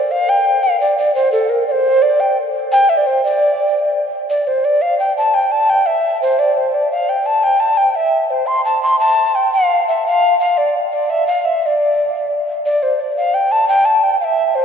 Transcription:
Already playing: D5
0.11 F5
0.29 G5
0.63 F5
0.80 D5
0.98 D5
1.15 C5
1.32 A4
1.50 A#4
1.68 C5 D5
2.02 D5
2.20 G5
2.72 G5
2.89 E5
2.97 D5
3.07 C5
3.25 D5
4.30 D5
4.47 C5
4.65 D5
4.82 F5
4.99 G5
5.17 A5
5.34 G5
5.52 A5
5.70 G5
5.86 E5
6.22 C5
6.39 D5
6.57 C5
6.74 D5
6.92 F5
7.09 G5
7.26 A5
7.43 G5
7.60 A5
7.77 G5
7.96 E5
8.30 C5
8.47 C6
8.65 A5
8.83 C6
9.00 A5
9.35 G5
9.53 F5
9.88 E5
10.07 F5
10.40 F5
10.57 D5
10.92 D5
11.10 E5
11.27 F5
11.45 E5
11.63 D5 E5
12.66 D5
12.83 C5
13.00 D5
13.17 F5
13.34 G5
13.52 A5
13.68 G5
13.85 A5
14.03 G5
14.20 F5
14.24 E5
14.55 C5

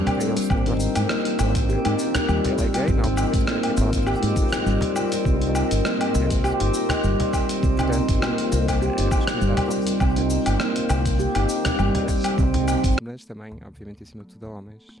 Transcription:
Already playing: C4 F4 A#4 C5 D5
0.07 cajon bass, closed hi-hat, low woodblock
0.21 shaker
0.37 cajon slap, closed hi-hat, shaker
0.50 G#1 C4, kick, low woodblock, shaker
0.66 D#4, closed hi-hat
0.80 shaker
0.95 G#2, closed hi-hat, low woodblock, shaker
1.09 A#3, cross-stick, shaker
1.17 D#5
1.25 closed hi-hat
1.39 G#1, cajon slap, low woodblock, shaker
1.55 kick, closed hi-hat, shaker
1.69 G4, shaker
1.85 G#2 D#4, cajon slap, closed hi-hat, low woodblock
1.99 shaker
2.15 cajon bass, cross-stick, cajon slap, closed hi-hat, shaker
2.28 D#2 G3, low woodblock, shaker
2.44 cajon bass, closed hi-hat
2.58 kick, cajon slap, shaker
2.74 closed hi-hat, low woodblock, shaker
2.88 G#1 C4, kick, shaker
3.04 D#4, cajon bass, closed hi-hat
3.17 low woodblock, shaker
3.33 G#2, kick, closed hi-hat, shaker
3.47 A#3, cross-stick, shaker
3.63 closed hi-hat, low woodblock
3.77 G#1, cajon slap, shaker
3.93 kick, closed hi-hat, shaker
4.07 G4, low woodblock, shaker
4.23 G#2 D#4, closed hi-hat
4.36 kick, shaker
4.53 cross-stick, closed hi-hat, low woodblock, shaker
4.66 G#1 G3, shaker
4.81 cajon bass, cajon slap, closed hi-hat
4.96 low woodblock, shaker
5.12 cajon slap, closed hi-hat, shaker
5.25 C2 C4, kick, shaker
5.41 D#4, closed hi-hat
5.55 low woodblock, shaker
5.71 G1, closed hi-hat, shaker
5.85 A#3, cross-stick, shaker
6.01 closed hi-hat, low woodblock
6.15 C2, cajon slap, shaker
6.30 kick, closed hi-hat, shaker
6.44 G4, low woodblock, shaker
6.60 G1 D#4, cajon slap, closed hi-hat
6.74 shaker
6.89 cajon bass, cross-stick, cajon slap, closed hi-hat, low woodblock, shaker
7.04 G1 G3, shaker
7.20 cajon bass, closed hi-hat
7.33 kick, cajon slap, low woodblock, shaker
7.49 closed hi-hat, shaker
7.63 C2 C4, kick, shaker
7.79 D#4, cajon bass, closed hi-hat, low woodblock
7.93 shaker
8.08 G1, kick, closed hi-hat, shaker
8.22 A#3, cross-stick, low woodblock, shaker
8.38 closed hi-hat
8.52 C2, cajon slap, shaker
8.68 kick, closed hi-hat, low woodblock, shaker
8.82 G4, shaker
8.98 G1 D#4, closed hi-hat
9.11 kick, low woodblock, shaker
9.27 cross-stick, closed hi-hat, shaker
9.41 G1 G3, shaker
9.57 cajon bass, closed hi-hat, low woodblock
9.71 shaker
9.87 cajon slap, closed hi-hat, shaker
10.00 C2 C4, kick, low woodblock, shaker
10.16 D#4, closed hi-hat
10.30 shaker
10.46 G1, closed hi-hat, low woodblock, shaker
10.60 A#3, cross-stick, shaker
10.76 closed hi-hat
10.89 C2, cajon slap, low woodblock, shaker
11.05 kick, closed hi-hat, shaker
11.19 G4, shaker
11.35 G1 D#4, cajon slap, closed hi-hat, low woodblock
11.49 shaker
11.65 cajon bass, cross-stick, cajon slap, closed hi-hat, shaker
11.79 G1 G3, low woodblock, shaker
11.95 cajon bass, closed hi-hat
12.08 kick, cajon slap, shaker
12.24 closed hi-hat, low woodblock, shaker
12.38 C2 C4, kick, shaker
12.54 D#4, cajon bass, closed hi-hat
12.68 low woodblock, shaker
12.84 G1, kick, closed hi-hat, shaker

